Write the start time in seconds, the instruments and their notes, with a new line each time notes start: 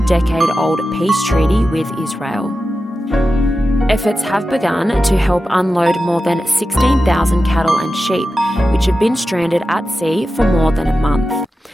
Already playing: sub bass A#1, grand piano C3 A#3 D#4 C5, ambient pad C3 G3 A#3 D#4, synth bell C6
0.40 synth bell D6
1.09 synth bell C#6
1.29 sub bass A#1, grand piano A#2 A#3 G#4 C#5, ambient pad G#3 A#3 C#4
3.10 sub bass D#1, grand piano D#3 A#3 F#4 C#5, ambient pad D#3 F#4
3.58 sub bass D#1
3.80 grand piano A#4 F#5
4.03 grand piano G#4 F5
4.26 grand piano F#4 D#5
4.48 grand piano F4 C#5
4.71 grand piano C#4 A#4
4.92 sub bass G1, grand piano G3 D4 F4 A#4, ambient pad G3 D4 F4 A#4
5.86 synth bell A#5
6.74 sub bass C2, grand piano C3 A#3 D#4 B4, ambient pad C3 A#3 D#4, synth bell C6
6.84 grand piano C5
7.22 sub bass A#1
7.68 synth bell D6
8.37 synth bell A#5
8.56 sub bass A#1, grand piano A#2 A#3 G#4 C#5, ambient pad G#3 A#3 C#4
10.38 sub bass D#1, grand piano D#3 A#3 F#4 C#5, ambient pad D#3 A#3 C#4 F#4
10.85 sub bass D#1, grand piano F#5
11.30 grand piano A#4 F#5 A#5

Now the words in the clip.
decade old peace treaty with Israel. Efforts have begun to help unload more than 16,000 cattle and sheep, which have been stranded at sea for more than a month.